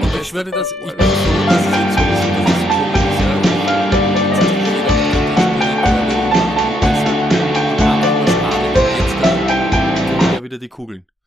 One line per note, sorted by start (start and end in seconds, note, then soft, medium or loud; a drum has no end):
0.03 kick medium
0.03 crash medium
0.52 0.98 D5 medium
0.99 1.98 G2 medium
0.99 1.21 G2 loud
0.99 1.49 D3 medium
0.99 1.27 G3 loud
0.99 1.27 A#3 loud
0.99 1.25 D4 loud
0.99 4.86 G4 medium
0.99 1.52 A4 medium
0.99 1.45 D5 medium
0.99 10.40 A5 medium
0.99 8.72 D6 medium
0.99 kick loud
0.99 crash loud
0.99 shaker medium
1.03 1.24 G4 loud
1.24 1.85 G2 medium
1.24 1.49 G3 medium
1.24 1.50 A#3 medium
1.24 1.51 D4 medium
1.24 1.52 G4 medium
1.24 kick medium
1.24 ride medium
1.24 shaker medium
1.38 shaker soft
1.47 1.98 G3 medium
1.47 1.99 A#3 medium
1.47 1.73 F5 medium
1.47 snare loud
1.47 ride medium
1.47 shaker medium
1.52 2.01 D4 medium
1.52 2.00 G4 medium
1.52 2.00 A4 medium
1.63 shaker soft
1.73 1.95 G5 loud
1.73 ride medium
1.73 shaker medium
1.87 shaker soft
1.97 2.78 F2 loud
1.97 2.47 G2 medium
1.97 2.47 D3 loud
1.97 2.25 G3 medium
1.97 2.24 A#3 medium
1.97 2.48 A4 loud
1.97 2.48 G5 loud
1.97 kick medium
1.97 ride loud
1.97 shaker medium
2.01 2.23 D4 loud
2.01 2.21 G4 loud
2.12 shaker soft
2.22 2.45 G3 medium
2.22 2.46 A#3 medium
2.22 2.48 D4 medium
2.22 2.49 G4 medium
2.22 ride medium
2.22 shaker medium
2.35 shaker soft
2.46 2.73 G3 medium
2.46 2.72 A#3 medium
2.46 2.71 D4 medium
2.46 2.69 G4 medium
2.46 2.97 A4 medium
2.46 2.71 A#5 loud
2.46 snare loud
2.46 ride loud
2.46 shaker loud
2.60 shaker soft
2.70 2.95 A#3 medium
2.70 2.97 D4 medium
2.70 2.96 G4 medium
2.70 2.95 A5 loud
2.70 ride medium
2.70 shaker medium
2.74 2.94 G3 medium
2.84 shaker soft
2.94 3.43 G2 medium
2.94 3.43 D3 medium
2.94 3.21 G3 loud
2.94 3.15 G3 loud
2.94 3.19 A#3 loud
2.94 3.20 D4 loud
2.94 3.17 G4 loud
2.94 3.45 A4 medium
2.94 3.40 G5 medium
2.94 kick loud
2.94 ride loud
2.94 shaker loud
3.19 3.79 G2 medium
3.19 3.41 G3 medium
3.19 3.43 A#3 medium
3.19 3.45 D4 medium
3.19 3.45 G4 medium
3.19 kick medium
3.19 ride medium
3.19 shaker medium
3.33 shaker soft
3.43 3.91 G3 medium
3.43 3.91 A#3 medium
3.43 3.93 D4 medium
3.43 3.93 G4 medium
3.43 3.94 A4 medium
3.43 snare loud
3.43 ride loud
3.43 shaker loud
3.57 shaker soft
3.67 3.90 F5 medium
3.67 ride medium
3.82 shaker soft
3.91 4.40 G2 loud
3.91 4.40 D3 loud
3.91 4.18 G3 loud
3.91 4.72 G3 loud
3.91 4.17 A#3 medium
3.91 4.16 D4 loud
3.91 4.14 G4 loud
3.91 4.43 A4 medium
3.91 4.13 D5 medium
3.91 kick medium
3.91 ride loud
3.91 shaker loud
4.06 shaker soft
4.15 4.40 A#3 medium
4.15 4.42 D4 medium
4.15 4.42 G4 medium
4.15 4.33 D5 medium
4.15 ride medium
4.15 shaker medium
4.19 4.39 G3 medium
4.30 4.40 D#5 medium
4.30 shaker soft
4.38 4.67 G3 medium
4.38 4.66 A#3 medium
4.38 4.85 D5 medium
4.38 snare loud
4.38 ride loud
4.42 4.65 D4 medium
4.42 4.63 G4 medium
4.42 4.63 A4 medium
4.42 shaker loud
4.54 shaker soft
4.64 4.87 G3 medium
4.64 4.89 A#3 medium
4.64 4.89 D4 medium
4.64 4.87 G4 medium
4.64 4.88 A4 medium
4.64 ride medium
4.64 shaker medium
4.78 shaker soft
4.86 5.09 D2 loud
4.86 5.36 D3 medium
4.86 5.16 A3 loud
4.86 5.14 D4 loud
4.86 8.73 F#4 medium
4.86 5.11 A4 medium
4.86 5.38 D5 medium
4.86 8.72 D5 medium
4.86 kick loud
4.86 crash loud
4.86 shaker loud
4.91 5.12 F#4 loud
5.02 shaker soft
5.12 5.39 D4 medium
5.12 5.40 F#4 medium
5.12 5.37 A4 medium
5.12 kick medium
5.12 ride medium
5.12 shaker medium
5.16 5.37 A3 medium
5.26 shaker soft
5.37 5.84 D3 medium
5.37 5.86 A3 medium
5.37 5.87 D4 medium
5.37 5.87 F#4 medium
5.37 5.86 A4 medium
5.37 5.59 F#5 medium
5.37 snare loud
5.37 ride medium
5.37 shaker medium
5.51 shaker soft
5.61 5.76 G5 loud
5.61 ride medium
5.61 shaker medium
5.74 5.85 G5 medium
5.74 shaker soft
5.83 6.65 C2 loud
5.83 6.33 D3 loud
5.83 6.13 A3 medium
5.83 6.35 A4 medium
5.83 6.34 F#5 loud
5.83 kick medium
5.83 ride medium
5.83 shaker loud
5.88 6.10 D4 loud
5.88 6.08 F#4 loud
5.98 shaker soft
6.09 6.35 A3 medium
6.09 6.35 D4 medium
6.09 6.36 F#4 medium
6.09 ride medium
6.09 shaker medium
6.22 shaker soft
6.31 6.81 D3 medium
6.31 6.61 A3 medium
6.31 6.82 A4 medium
6.31 6.55 A5 loud
6.31 snare loud
6.31 ride loud
6.31 shaker loud
6.36 6.59 D4 medium
6.36 6.57 F#4 medium
6.47 shaker soft
6.56 6.84 D4 medium
6.56 6.85 F#4 medium
6.56 6.80 A5 medium
6.56 ride medium
6.56 shaker medium
6.62 6.83 A3 medium
6.71 shaker soft
6.82 7.29 D3 medium
6.82 7.02 D3 loud
6.82 7.10 A3 loud
6.82 7.08 D4 loud
6.82 7.05 A4 medium
6.82 7.28 F#5 medium
6.82 kick loud
6.82 ride loud
6.82 shaker loud
6.86 7.05 F#4 loud
6.95 shaker soft
7.06 7.66 D2 medium
7.06 7.31 A3 medium
7.06 7.31 D4 medium
7.06 7.33 F#4 medium
7.06 7.31 A4 medium
7.06 ride medium
7.06 shaker medium
7.18 shaker soft
7.30 7.77 D3 medium
7.30 7.79 A3 medium
7.30 7.79 D4 medium
7.30 7.80 F#4 medium
7.30 7.80 A4 medium
7.30 snare loud
7.30 ride loud
7.30 shaker medium
7.55 7.80 G5 medium
7.55 ride medium
7.55 shaker medium
7.68 shaker soft
7.78 8.25 D3 medium
7.78 8.19 D3 loud
7.78 8.06 A3 loud
7.78 8.03 D4 loud
7.78 8.01 F#4 loud
7.78 8.29 A4 loud
7.78 8.05 F#5 medium
7.78 kick medium
7.78 ride loud
7.78 shaker loud
8.02 8.27 A3 medium
8.02 8.27 D4 medium
8.02 8.28 F#4 medium
8.02 8.25 D5 medium
8.02 ride medium
8.02 shaker medium
8.16 shaker soft
8.26 8.49 A1 medium
8.26 8.74 D3 medium
8.26 8.54 A3 medium
8.26 8.51 D4 medium
8.26 8.50 F#4 medium
8.26 8.50 A4 medium
8.26 8.72 D5 medium
8.26 snare loud
8.26 ride loud
8.26 shaker loud
8.40 shaker soft
8.51 8.73 C2 medium
8.51 8.75 A3 medium
8.51 8.75 D4 medium
8.51 8.74 F#4 medium
8.51 8.76 A4 medium
8.51 ride medium
8.51 shaker medium
8.65 shaker soft
8.73 8.96 C2 loud
8.73 9.71 C3 medium
8.73 9.22 E3 medium
8.73 9.02 G3 loud
8.73 9.00 C4 loud
8.73 9.24 E4 medium
8.73 10.40 G4 medium
8.73 8.99 G4 loud
8.73 9.25 A4 medium
8.73 9.25 C5 medium
8.73 10.40 C5 medium
8.73 10.40 E6 medium
8.73 kick loud
8.73 crash loud
8.73 shaker loud
8.88 shaker soft
8.99 9.59 C2 medium
8.99 9.23 G3 medium
8.99 9.25 C4 medium
8.99 9.26 G4 medium
8.99 kick medium
8.99 ride medium
8.99 shaker medium
9.13 shaker soft
9.22 9.71 E3 medium
9.22 9.72 G3 medium
9.22 9.72 C4 medium
9.22 9.74 E4 medium
9.22 9.74 G4 medium
9.22 9.48 E5 medium
9.22 snare loud
9.22 ride loud
9.22 shaker loud
9.27 9.74 A4 medium
9.37 shaker soft
9.48 9.71 G5 loud
9.48 ride medium
9.48 shaker medium
9.71 10.40 A1 loud
9.71 10.20 C3 medium
9.71 10.19 E3 medium
9.71 9.98 G3 medium
9.71 9.96 C4 loud
9.71 10.22 E4 medium
9.71 9.94 G4 loud
9.71 10.22 G5 loud
9.71 kick medium
9.71 ride medium
9.71 shaker loud
9.75 10.22 A4 medium
9.85 shaker soft
9.95 10.21 G3 medium
9.95 10.21 C4 medium
9.95 10.23 G4 medium
9.95 ride medium
9.95 shaker medium
10.09 shaker soft
10.19 10.40 E3 medium
10.19 10.40 G3 medium
10.19 10.40 C4 medium
10.19 10.40 A#5 loud
10.19 snare loud
10.19 ride medium
10.19 shaker loud
10.23 10.40 E4 medium
10.23 10.40 G4 medium
10.23 10.40 A4 medium
10.34 shaker soft